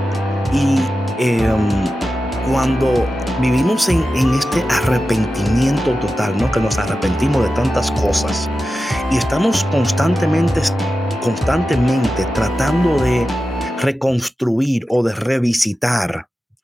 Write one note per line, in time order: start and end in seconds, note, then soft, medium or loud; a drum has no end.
0.00 1.10 G2 medium
0.00 1.38 C3 medium
0.00 0.14 E3 medium
0.00 1.39 E3 medium
0.00 0.14 G3 medium
0.00 1.40 G3 medium
0.00 0.14 C4 medium
0.00 1.39 C4 medium
0.00 0.15 E4 medium
0.00 1.41 G4 medium
0.00 0.13 A4 medium
0.13 0.76 C3 medium
0.13 0.76 E3 medium
0.13 0.47 G3 medium
0.13 0.45 C4 medium
0.13 0.44 E4 loud
0.13 0.76 G4 medium
0.13 closed hi-hat medium
0.45 0.77 G3 medium
0.45 0.77 C4 medium
0.45 0.78 E4 medium
0.45 kick medium
0.45 closed hi-hat medium
0.61 closed hi-hat medium
0.76 1.37 E3 medium
0.76 1.11 G3 medium
0.76 1.09 C4 medium
0.76 1.07 E4 medium
0.76 1.39 A4 medium
0.76 snare loud
0.76 closed hi-hat medium
1.08 1.39 G3 medium
1.08 1.38 C4 medium
1.08 1.37 E4 medium
1.08 closed hi-hat medium
1.38 3.90 E2 medium
1.38 1.64 E2 medium
1.38 3.90 B2 medium
1.38 2.00 E3 medium
1.38 1.72 G3 medium
1.38 1.71 B3 medium
1.38 1.69 E4 loud
1.38 2.03 G4 medium
1.38 3.93 G4 medium
1.38 kick loud
1.38 closed hi-hat medium
1.70 2.02 G3 medium
1.70 2.02 B3 medium
1.70 2.03 E4 medium
1.70 kick medium
1.70 closed hi-hat medium
1.86 closed hi-hat medium
2.01 2.27 B1 medium
2.01 2.62 E3 medium
2.01 2.35 G3 medium
2.01 2.33 B3 medium
2.01 2.31 E4 medium
2.01 2.65 A4 medium
2.01 snare loud
2.01 closed hi-hat medium
2.32 3.61 B1 medium
2.32 2.64 G3 medium
2.32 2.64 B3 medium
2.32 2.64 E4 medium
2.32 2.68 A5 medium
2.32 closed hi-hat medium
2.63 3.25 E3 medium
2.63 2.97 G3 medium
2.63 2.95 B3 medium
2.63 2.93 E4 medium
2.63 3.26 G4 medium
2.63 3.28 G5 medium
2.63 closed hi-hat medium
2.94 3.26 G3 medium
2.94 3.26 B3 medium
2.94 3.27 E4 medium
2.94 kick medium
2.94 closed hi-hat medium
3.26 3.88 E3 medium
3.26 3.60 G3 medium
3.26 3.58 B3 medium
3.26 3.57 E4 medium
3.26 3.90 A4 medium
3.26 snare medium
3.26 closed hi-hat medium
3.30 3.94 B5 medium
3.58 3.90 G3 medium
3.58 3.89 B3 medium
3.58 3.88 E4 medium
3.58 closed hi-hat medium
3.89 4.16 D2 medium
3.89 4.51 D3 medium
3.89 4.24 A3 medium
3.89 4.21 C4 medium
3.89 4.20 F#4 medium
3.89 4.27 C6 medium
3.89 kick loud
3.89 closed hi-hat medium
4.21 4.53 A3 medium
4.21 4.53 C4 medium
4.21 4.54 F#4 medium
4.21 kick medium
4.21 closed hi-hat medium
4.25 4.58 D6 loud
4.52 4.78 A1 medium
4.52 5.14 D3 medium
4.52 4.86 A3 medium
4.52 4.84 C4 medium
4.52 4.82 F#4 medium
4.52 5.65 A4 medium
4.52 snare loud
4.52 closed hi-hat medium
4.57 4.89 B5 loud
4.83 6.12 A1 medium
4.83 5.16 A3 medium
4.83 5.16 C4 medium
4.83 5.17 F#4 medium
4.83 closed hi-hat medium
4.87 5.19 A5 medium
5.14 5.77 D3 medium
5.14 5.49 A3 medium
5.14 5.47 C4 medium
5.14 5.45 F#4 medium
5.14 6.11 G5 medium
5.14 closed hi-hat medium
5.46 5.79 A3 soft
5.46 5.79 C4 medium
5.46 5.79 F#4 medium
5.46 kick medium
5.46 closed hi-hat medium
5.62 closed hi-hat medium
5.77 6.39 D3 medium
5.77 6.12 A3 medium
5.77 6.09 C4 medium
5.77 6.08 F#4 medium
5.77 6.40 A4 medium
5.77 snare loud
5.77 closed hi-hat medium
6.08 6.42 A3 medium
6.08 6.40 C4 medium
6.08 6.39 F#4 medium
6.08 closed hi-hat medium
6.39 6.66 G1 medium
6.39 7.03 G3 medium
6.39 6.75 A3 medium
6.39 6.73 D4 medium
6.39 7.03 G4 medium
6.39 kick loud
6.39 closed hi-hat medium
6.44 6.72 G4 medium
6.71 7.04 D4 medium
6.71 7.06 G4 medium
6.71 kick medium
6.71 closed hi-hat medium
6.75 7.05 A3 medium
6.87 closed hi-hat medium
7.02 7.29 D2 medium
7.02 7.66 G3 medium
7.02 7.38 A3 medium
7.02 7.36 D4 medium
7.02 7.35 G4 medium
7.02 7.66 A4 medium
7.02 snare loud
7.02 closed hi-hat medium
7.34 8.62 D2 medium
7.34 7.68 G4 medium
7.34 7.70 B5 medium
7.34 closed hi-hat medium
7.38 7.66 A3 medium
7.38 7.67 D4 medium
7.65 8.28 G3 medium
7.65 7.98 A3 medium
7.65 7.97 D4 medium
7.65 8.28 G4 medium
7.65 7.96 G4 medium
7.65 8.31 A5 medium
7.65 closed hi-hat medium
7.96 8.29 A3 medium
7.96 8.29 D4 medium
7.96 8.31 G4 medium
7.96 kick medium
7.96 closed hi-hat medium
8.28 8.91 G3 medium
8.28 8.61 A3 medium
8.28 8.60 D4 medium
8.28 8.59 G4 medium
8.28 8.90 A4 medium
8.28 8.63 B5 medium
8.28 snare loud
8.28 closed hi-hat medium
8.59 8.91 A3 medium
8.59 8.90 D4 medium
8.59 8.93 G4 medium
8.59 9.86 C6 loud
8.59 closed hi-hat medium
8.90 9.17 C2 medium
8.90 9.54 C3 medium
8.90 9.53 E3 medium
8.90 9.25 G3 medium
8.90 9.23 C4 medium
8.90 9.22 E4 medium
8.90 9.53 G4 medium
8.90 11.43 G4 medium
8.90 kick loud
8.90 closed hi-hat medium
9.22 9.54 G3 medium
9.22 9.55 C4 medium
9.22 9.56 E4 medium
9.22 kick medium
9.22 closed hi-hat medium
9.53 9.79 G2 medium
9.53 10.15 E3 medium
9.53 9.87 G3 medium
9.53 9.86 C4 medium
9.53 9.84 E4 medium
9.53 10.16 A4 medium
9.53 snare loud
9.53 closed hi-hat medium
9.85 11.13 G2 medium
9.85 10.15 G3 medium
9.85 10.16 C4 medium
9.85 10.17 E4 medium
9.85 closed hi-hat medium
10.15 10.78 C3 medium
10.15 10.79 E3 medium
10.15 10.49 G3 medium
10.15 10.47 C4 medium
10.15 10.46 E4 medium
10.15 10.78 G4 medium
10.15 closed hi-hat medium
10.47 10.79 G3 medium
10.47 10.80 C4 medium
10.47 10.82 E4 medium
10.47 kick medium
10.47 closed hi-hat medium
10.64 closed hi-hat medium
10.78 11.42 E3 medium
10.78 11.12 G3 medium
10.78 11.10 C4 medium
10.78 11.10 E4 medium
10.78 11.41 A4 medium
10.78 snare loud
10.78 closed hi-hat medium
11.10 11.41 G3 medium
11.10 11.41 C4 medium
11.10 11.45 E4 medium
11.10 closed hi-hat medium
11.41 11.67 E2 loud
11.41 13.85 E2 medium
11.41 13.85 B2 medium
11.41 12.04 E3 medium
11.41 11.75 G3 medium
11.41 11.74 B3 medium
11.41 12.04 G4 medium
11.41 13.85 G4 medium
11.41 kick loud
11.41 closed hi-hat medium
11.45 11.73 E4 medium
11.73 12.05 G3 medium
11.73 12.06 B3 medium
11.73 12.07 E4 medium
11.73 kick medium
11.73 closed hi-hat medium
11.88 closed hi-hat medium
12.04 12.30 B1 medium
12.04 12.66 E3 medium
12.04 12.37 G3 medium
12.04 12.37 B3 medium
12.04 12.35 E4 medium
12.04 12.67 A4 medium
12.04 snare loud
12.04 closed hi-hat medium
12.35 13.63 B1 loud
12.35 12.66 G3 medium
12.35 12.67 B3 medium
12.35 12.69 E4 medium
12.35 13.30 B5 loud
12.35 closed hi-hat medium
12.67 13.28 E3 medium
12.67 13.00 G3 medium
12.67 12.98 B3 medium
12.67 12.97 E4 loud
12.67 13.29 G4 medium
12.67 closed hi-hat medium
12.98 13.29 G3 medium
12.98 13.30 B3 medium
12.98 13.31 E4 medium
12.98 kick medium
12.98 closed hi-hat medium
13.28 13.85 E3 medium
13.28 13.62 G3 medium
13.28 13.61 B3 medium
13.28 13.59 E4 medium
13.28 13.85 A4 medium
13.28 13.85 A5 medium
13.28 snare loud
13.28 closed hi-hat medium
13.60 13.85 G3 medium
13.60 13.85 B3 medium
13.60 13.85 E4 medium
13.60 snare soft
13.60 closed hi-hat medium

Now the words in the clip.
Y em, cuando vivimos en, en este arrepentimiento total, ¿no? Que nos arrepentimos de tantas cosas y estamos constantemente, constantemente tratando de reconstruir o de revisitar